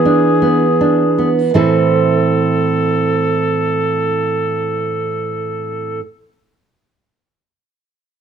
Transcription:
Already playing: E3 B3 G#4
0.05 D4
0.42 B3
0.81 D4
1.18 B3
1.54 A2 E3 C4 E4 A4 C5

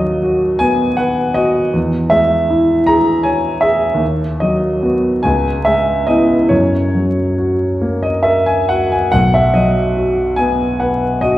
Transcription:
Already playing: D#2 F#3 D#5
0.22 F#4
0.59 B3 G#5
0.97 B4 F#5
1.34 F#4 D#5
1.74 E2
2.10 G#3 E5
2.50 E4
2.86 G#4 A#5
3.23 C#5 G#5
3.61 G#4 E5
3.94 D#2
4.40 F#3 D#5
4.83 B3 F#4
5.23 C#2 G#5
5.65 G#3 E5
6.07 B3 E4 D#5
6.49 F#2 C#5
6.94 F#3
7.38 F#4
7.81 A#3
8.02 D#5
8.23 A#4 E5
8.46 G#5
8.69 F#4 F#5
8.92 G#5
9.12 B1 F#5
9.34 E5
9.54 F#3 D#5
9.97 F#4
10.36 B3 G#5
10.80 B4 F#5
11.21 F#4 D#5

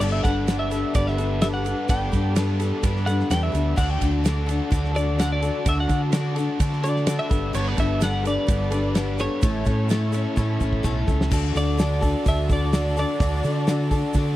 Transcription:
Already playing: D4 G4 A4 B4
0.00 G1 G3 B3 D4 A4 B4 D5, crash, shaker
0.12 E5
0.23 G1 B3 D4 A4 B4 F#5, kick, ride, shaker
0.47 G3 B3 D4 A4 B4, snare, ride, shaker
0.59 E5
0.71 G3 B3 D4 A4 B4, ride, shaker
0.94 G1 G3 B3 D4 A4 B4 D5, kick, ride, shaker
1.07 E5, snare
1.17 G3 B3 D4 A4 B4, ride, shaker
1.41 G3 B3 D4 A4 B4 E5, snare, ride, shaker
1.54 F#5
1.65 B3 A4 B4, ride, shaker
1.69 D4
1.88 G1 G3 B3 D4 A4 B4 G5, kick, ride, shaker
2.12 G2 B3 D4 A4 B4, kick, ride, shaker
2.35 G3 B3 D4 A4 B4, snare, ride, shaker
2.58 G3 B3 D4 A4 B4, ride, shaker
2.82 G2 G3 B3 D4 A4 B4, kick, ride, shaker
2.96 snare
3.06 G3 B3 D4 A4 B4 F#5, ride, shaker
3.19 snare
3.29 E2 G3 B3 D4 A4 B4 G5, snare, ride, shaker
3.43 E5
3.52 D2 B3 D4 A4 B4, ride, shaker
3.76 D2 D3 D4 F#4 A4 D5 F#5, kick, crash, shaker
3.90 G5
3.99 D2 F#4 A4, kick, ride, shaker
4.03 D4
4.23 D3 D4 F#4 A4, snare, ride, shaker
4.46 D3 D4 F#4 A4, ride, shaker
4.70 D2 D3 D4 F#4 A4, kick, ride, shaker
4.84 snare
4.93 D3 D4 F#4 A4 D5, ride
4.97 shaker
5.17 D3 D4 F#4 F#5, snare, ride, shaker
5.21 A4
5.32 D5
5.41 D4 F#4 A4, ride, shaker
5.64 D2 D3 D4 F#4 A4, kick, ride, shaker
5.69 E5
5.80 F#5
5.88 D3 D4 F#4 A4, kick, ride, shaker
6.11 D3 D4 F#4 A4, snare, ride, shaker
6.35 D3 D4 F#4 A4, ride, shaker
6.58 D3 D4 F#4 A4, kick, ride, shaker
6.72 snare
6.82 D3 D4 F#4 A4 D5, ride, shaker
6.96 snare
7.06 D3 D4 F#4, snare, ride, shaker
7.10 A4
7.19 E5
7.29 G1 B3 D4 G4 A4 B4, kick, ride, shaker
7.34 G3
7.54 G1 G3 B3 D4 A4 B4 C#5, crash, shaker
7.68 D5
7.77 G1 B3 D4 A4 B4 E5, kick, ride, shaker
8.01 G3 B3 D4 A4 B4 F#5, snare, ride, shaker
8.24 B3 D4 A4 B4 D5, ride, shaker
8.28 G3
8.47 G1 G3 B3 D4 A4 B4, kick, ride, shaker
8.71 G3 B3 D4 A4 B4, ride, shaker
8.95 G3 B3 D4 A4 B4, snare, ride, shaker
9.18 B3 D4 A4 B4 C#5, ride, shaker
9.42 A1 A2 A3 C#4 E4 A4 C#5, kick, ride, shaker
9.65 A2 C#4 E4 A4, kick, ride, shaker
9.89 A2 A3 C#4 E4 A4, snare, ride, shaker
10.12 A2 A3 C#4 E4 A4, ride, shaker
10.35 A2 A3 C#4 E4, kick, shaker
10.39 A4
10.60 A1 A2 A3 C#4 E4 A4, kick, shaker
10.73 kick
10.83 B1 A2 A3 C#4 E4, kick, shaker
10.88 A4
11.08 C#2 C#4 E4 A4, kick, shaker
11.21 snare
11.30 D2 D3 D4 F#4 A4 D5, kick, crash, shaker
11.55 D2 D4 F#4 A4 D5, open hi-hat, shaker
11.78 D3 D4 F#4 A4, snare, open hi-hat, shaker
12.02 D3 D4 F#4 A4, kick, open hi-hat, shaker
12.24 D2 D3 D4 F#4 A4, kick, open hi-hat, shaker
12.29 E5
12.49 D3 D4 F#4 A4, kick, open hi-hat, shaker
12.53 D5
12.73 D3 D4 F#4 A4, snare, open hi-hat, shaker
12.96 D4 F#4 A4 D5, open hi-hat, shaker
13.20 D2 D3 D4 F#4 A4, kick, open hi-hat, shaker
13.43 D3 D4 F#4 A4, open hi-hat, shaker
13.67 D3 D4 F#4, snare, open hi-hat, shaker
13.71 A4
13.90 D3 D4 F#4 A4, kick, open hi-hat, shaker
14.13 D3 D4 F#4 A4, kick, open hi-hat, shaker

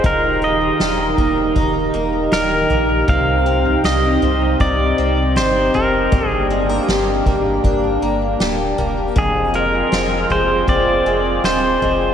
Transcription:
Already playing: F3 G#3 C4
0.04 D#1 D#3 D#4 G4 A#4 A#5, kick, floor tom
0.42 A#3 D#5
0.80 D#1 G3, snare
1.17 D#1 A#3, kick, floor tom
1.56 D#1 D#4, kick, floor tom
1.94 D#1 A#3
2.32 D1 G3 A#4, snare
2.69 A#1 A#3, floor tom
3.08 C2 C3 C4 F5 G5, kick, floor tom
3.46 C4
3.65 floor tom
3.84 C2 G3 D#5, snare
4.22 C2 C4, floor tom
4.60 C2 D#4 D5, kick, floor tom
4.98 C2 C4
5.36 G1 G3 C5, snare
5.74 F1 C4 A#4, floor tom
6.12 G1 G2 A#3 D4, kick, floor tom
6.28 G#4
6.50 G#3
6.69 A#3
6.87 G1 G3, snare
7.26 G1 A#3, kick, floor tom
7.64 G1 D4, kick, floor tom
8.02 G1 A#3
8.39 D1 G3, snare
8.77 D#1 A#3, floor tom
9.15 F1 F2 C4 F4 G#4, kick, floor tom
9.54 G#3 A#4
9.91 F1 F3, snare
10.29 F1 G#3 C5, floor tom
10.67 F1 C4 D5, kick, floor tom
11.05 F1 G#3
11.43 D1 F3 C5, snare
11.81 F1 G#3, floor tom

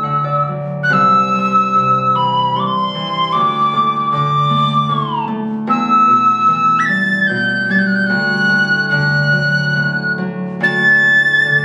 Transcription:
Already playing: D2 A5 E6
0.03 D3 F#5
0.24 D5
0.48 F#3
0.83 F#6
0.90 C2 E6
1.33 G2
1.75 C3
2.15 E3 B5
2.56 G2 C6 D6
2.66 C6
2.95 E3
3.32 D2 D6
3.73 A2
4.12 D3 D6
4.50 A3
4.89 A2
5.28 A3
5.67 E2 E6
6.07 B2
6.48 E3
6.79 B6
6.85 G3 A6
7.27 B2 G6
7.70 G3 A6
7.78 G6
7.86 F#6
7.95 G6
8.06 D2 F#6
8.49 A2
8.89 D3 F#6
9.32 F#3
9.75 A2
10.18 F#3
10.60 D2 A6
11.02 A2
11.45 D3

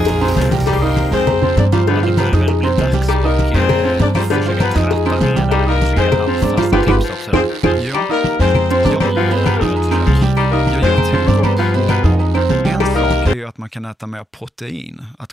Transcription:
Already playing: F2 G#3 D#4 F4 G#4 D#5 D#6
0.06 cowbell, high conga, low agogo, long guiro
0.21 D#3 C4 C5 C6, high conga, low agogo
0.36 C2 F3, cowbell, high conga, low timbale, short guiro
0.51 G3 G4 G5, cowbell, high conga, low agogo, short guiro
0.66 G3 D#4 G4, cowbell, high conga, low agogo, long guiro
0.81 A#3 D#4 G4 A#4 D#5 D#6, high conga
0.97 cowbell, high conga, low timbale, low agogo, short guiro
1.11 F2 D#3 G#3 C4 G#4 C5 G#5, low agogo, short guiro
1.27 cowbell, high conga, low conga, low agogo, long guiro
1.41 F3 C4 C5 C6, high conga, low conga
1.57 G2 D4 G#4 D5, cowbell, high conga, low timbale, low agogo, short guiro
1.72 F3 G3 C4 F4 G#4 C5 F5, cowbell, high conga, low agogo, short guiro
1.87 D3 F3 B3 D4 G4 B4 D5, cowbell, high conga, long guiro
2.02 F3 C4 F4 G#4 C5 F5, high conga, low agogo
2.17 F3 B3 G4 B4, cowbell, high conga, low timbale, low agogo, short guiro
2.32 F2 G#3 D#4 F4 G#4 D#5 D#6, cowbell, high conga, short guiro
2.48 cowbell, high conga, low agogo, long guiro
2.63 D#3 C4 C5 C6, high conga, low agogo
2.78 C2 F3, cowbell, high conga, low timbale, short guiro
2.93 G3 G4 G5, cowbell, high conga, low agogo, short guiro
3.08 G3 D#4 G4, cowbell, high conga, low agogo, long guiro, claves
3.24 A#3 D#4 G4 A#4 D#5 D#6, high conga
3.39 cowbell, high conga, low timbale, low agogo, short guiro
3.54 F2 D#3 G#3 C4 G#4 C5 G#5, low agogo, short guiro
3.69 cowbell, high conga, low conga, low agogo, long guiro, claves
3.84 F3 C4 C5 C6, high conga
3.99 G2 D4 G#4 D5, cowbell, high conga, low timbale, low agogo, short guiro
4.15 F3 G3 C4 F4 G#4 C5 F5, cowbell, high conga, low agogo, short guiro, claves
4.30 D3 F3 B3 D4 G4 B4 D5, cowbell, high conga, long guiro
4.45 F3 C4 F4 G#4 C5 F5, high conga, low agogo
4.60 F3 B3 G4 B4, cowbell, high conga, low timbale, low agogo, short guiro, claves
4.75 F2 G#3 D#4 F4 G#4 D#5 D#6, cowbell, high conga, short guiro
4.90 cowbell, high conga, low agogo, long guiro
5.06 D#3 C4 C5 C6, high conga, low agogo, claves
5.21 C2 F3, cowbell, high conga, low timbale, short guiro
5.36 G3 G4 G5, cowbell, high conga, low agogo, short guiro
5.51 G3 D#4 G4, cowbell, low agogo, long guiro, claves
5.66 A#3 D#4 G4 A#4 D#5 D#6, high conga
5.81 cowbell, high conga, low timbale, low agogo, short guiro
5.96 F2 D#3 G#3 C4 G#4 C5 G#5, low agogo, short guiro
6.12 cowbell, high conga, low conga, low agogo, long guiro, claves
6.27 F3 C4 C5 C6, high conga
6.42 G2 D4 G#4 D5, cowbell, high conga, low timbale, low agogo, short guiro
6.57 F3 G3 C4 F4 G#4 C5 F5, cowbell, high conga, low agogo, short guiro, claves
6.72 G1 F3 B3 F4 G4 B4, cowbell, high conga, high timbale, long guiro, claves
6.87 G1 B3 F4 G4 B4, cowbell, high conga, high timbale, long guiro, claves
7.03 F3
7.33 F2 C4 F4 G#4 C5, cowbell, high conga, high timbale, long guiro, claves
7.49 D#3
7.63 F2 F3 C4 F4 G#4 C5, cowbell, high conga, high timbale, long guiro, claves
7.94 G3 D#4 G4, high conga, low agogo, long guiro, claves
8.09 A#3 D#4 G4 A#4 D#5 D#6, high conga
8.24 high conga, low timbale, low agogo, short guiro
8.39 F2 D#3 G#3 C4 G#4 C5 G#5, low agogo, short guiro
8.55 high conga, low conga, low agogo, long guiro, claves
8.70 F3 C4 C5 C6, high conga
8.85 G2 D4 G#4 D5, high conga, low timbale, low agogo, short guiro
8.99 G3 B3 C4 G#4 B4 C5 B5, high conga, low agogo, short guiro, claves
9.15 F3 B3 F4 G4 B4 F5, high conga, long guiro
9.30 B3 C4 G#4 B4 C5 B5, high conga, low agogo
9.45 F3 B3 G4 B4, high conga, low timbale, low agogo, short guiro, claves
9.60 F2 G#3 D#4 F4 G#4 D#5 D#6, high conga, short guiro
9.76 high conga, low agogo, long guiro
9.91 D#3 C4 C5 C6, high conga, low agogo, claves
10.06 C2 F3, high conga, low timbale, short guiro
10.21 G3 G4 G5, high conga, low agogo, short guiro
10.36 G3 D#4 G4, high conga, low agogo, long guiro, claves
10.52 A#3 D#4 G4 A#4 D#5 D#6, high conga
10.67 high conga, low timbale, low agogo, short guiro
10.82 F2 D#3 G#3 C4 G#4 C5 G#5, low agogo, short guiro
10.98 high conga, low conga, low agogo, long guiro, claves
11.13 F3 C4 C5 C6, high conga, low conga
11.27 G2 D4 G#4 D5, high conga, low timbale, low agogo, short guiro
11.42 G3 B3 C4 G#4 B4 C5 B5, high conga, low agogo, short guiro, claves
11.58 F3 B3 F4 G4 B4 F5, high conga, long guiro
11.73 B3 C4 G#4 B4 C5 B5, high conga, low agogo
11.89 F3 B3 G4 B4, high conga, low timbale, low agogo, short guiro, claves
12.03 F2 G#3 D#4 F4 G#4 D#5 D#6, high conga, short guiro
12.19 high conga, low agogo, long guiro
12.34 D#3 C4 C5 C6, high conga, low agogo, claves
12.49 C2 F3, high conga, low timbale, short guiro
12.65 G3 G4 G5, high conga, low agogo, short guiro
12.80 G3 D#4 G4, cowbell, high conga, low agogo, long guiro, claves
12.95 A#3 D#4 G4 A#4 D#5 D#6, high conga
13.10 cowbell, high conga, low timbale, low agogo, short guiro
13.25 F2 D#3 G#3 C4 G#4 C5 G#5, low agogo, short guiro

